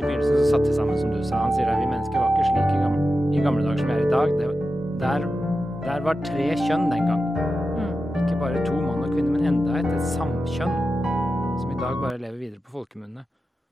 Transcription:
0.00 2.57 D2 medium
0.00 1.71 E4 medium
0.00 3.93 F#4 medium
0.00 3.78 A4 medium
0.00 2.54 D5 loud
0.00 1.05 E5 medium
0.46 2.58 A2 medium
0.88 2.13 F#3 medium
0.88 2.54 F#5 loud
1.31 3.77 A3 medium
1.31 2.01 G5 loud
1.72 2.58 E4 medium
1.72 5.05 A5 medium
2.14 3.36 F#3 medium
2.14 2.84 G5 loud
2.54 5.05 G1 medium
2.54 5.05 G2 medium
2.54 3.77 B4 medium
2.54 3.77 D5 medium
2.54 5.05 F#5 medium
2.96 5.05 D3 medium
3.37 4.59 F#3 medium
3.37 4.06 E5 medium
3.78 5.05 A3 medium
3.78 5.06 A4 medium
3.78 5.06 B4 medium
3.78 6.22 D5 medium
4.19 5.05 B3 medium
4.61 5.05 F#3 medium
5.01 7.41 A#1 medium
5.01 7.42 A#2 medium
5.01 8.55 F4 medium
5.01 6.23 C5 medium
5.43 6.97 F3 medium
5.82 6.59 A#3 medium
5.82 6.49 E5 medium
6.22 8.95 D4 medium
6.22 7.43 C5 medium
6.22 8.13 D5 medium
6.22 6.98 F5 medium
6.60 9.88 A#3 medium
6.60 7.26 G5 medium
6.98 8.13 F3 medium
6.98 9.88 F5 loud
7.35 9.86 D#1 medium
7.35 9.87 D#2 medium
7.35 8.54 G4 medium
7.35 8.53 A#4 medium
7.35 9.87 D#5 medium
7.77 9.88 A#2 medium
8.14 9.38 F3 medium
8.14 9.87 D5 loud
8.54 9.87 G3 medium
8.54 9.88 F4 medium
8.54 9.88 G4 medium
8.54 9.88 A#4 medium
8.96 9.87 D4 medium
9.40 9.87 F3 medium
9.83 12.10 E1 medium
9.83 12.10 E2 medium
9.83 12.10 B4 medium
9.83 11.04 F#5 loud
10.24 12.10 B2 medium
10.65 11.77 F#3 medium
10.65 11.03 G#5 loud
11.03 12.10 G#3 medium
11.03 12.10 F#5 medium
11.03 12.10 G#5 medium
11.03 12.10 B5 loud
11.43 12.10 B3 medium
11.78 12.10 F#3 medium
11.78 12.10 C#6 loud

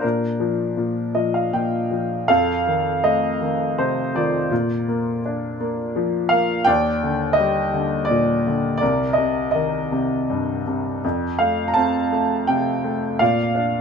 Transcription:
0.01 0.76 A#2 medium
0.01 1.11 D4 soft
0.01 1.10 A#4 medium
0.40 1.14 F3 soft
0.77 1.52 A#2 soft
1.15 1.90 F3 soft
1.15 1.33 D#5 soft
1.34 1.52 F5 soft
1.53 2.27 A#2 soft
1.53 2.25 G5 soft
1.91 2.28 F3 soft
2.28 4.47 F2 soft
2.28 3.37 A4 medium
2.28 3.06 F5 medium
2.67 3.40 D#3 soft
3.04 4.47 A3 soft
3.04 3.80 D#5 medium
3.41 4.13 D#3 soft
3.78 4.49 C3 soft
3.78 4.16 C5 medium
4.15 4.50 D#3 soft
4.15 5.20 F4 soft
4.15 4.84 D5 medium
4.51 6.62 A#2 medium
4.88 5.59 A#3 soft
5.25 6.63 D4 soft
5.60 6.30 A#3 soft
5.96 6.64 F3 soft
6.29 6.65 A#3 soft
6.29 6.63 F5 medium
6.64 8.78 D#2 medium
6.64 7.70 D5 medium
6.64 7.39 G5 medium
7.03 7.72 D3 soft
7.33 8.03 D#5 medium
7.39 8.78 G3 soft
7.74 8.45 D3 soft
8.05 8.75 D5 medium
8.10 8.79 A#2 soft
8.47 8.81 D3 soft
8.77 9.53 A#4 medium
8.77 9.17 D5 medium
8.82 11.00 C2 medium
9.13 9.50 D#5 medium
9.18 9.90 C3 soft
9.51 11.00 D#3 soft
9.51 10.63 A#4 soft
9.51 10.61 D#5 medium
9.92 10.66 C3 soft
10.30 11.02 G2 soft
10.67 11.03 C3 soft
11.04 13.17 F2 medium
11.39 12.11 A3 soft
11.39 11.70 F5 medium
11.68 11.76 A#5 medium
11.74 13.17 C4 soft
11.74 12.50 A5 medium
12.12 12.83 A3 soft
12.47 13.18 C3 soft
12.47 13.22 G5 medium
12.84 13.19 A3 soft
13.19 13.80 A#2 medium
13.19 13.80 D5 soft
13.19 13.80 F5 medium
13.55 13.80 D4 soft

